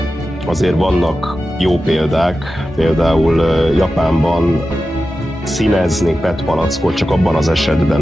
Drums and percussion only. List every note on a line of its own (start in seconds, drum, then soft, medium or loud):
0.18 taiko low-mid medium
0.42 taiko low-mid medium
0.89 taiko loud
1.38 taiko low-mid medium
2.08 taiko mid medium
2.32 taiko mid medium
2.56 taiko low medium
2.80 taiko medium
3.04 taiko low-mid medium
3.28 taiko low-mid medium
3.99 taiko low-mid medium
4.47 taiko low-mid medium
4.71 taiko loud
4.95 taiko low-mid medium
5.19 taiko low-mid medium
5.90 taiko low-mid medium
6.38 taiko low-mid soft
6.62 taiko loud
6.86 taiko low-mid medium
7.09 taiko low-mid medium
7.81 taiko low-mid medium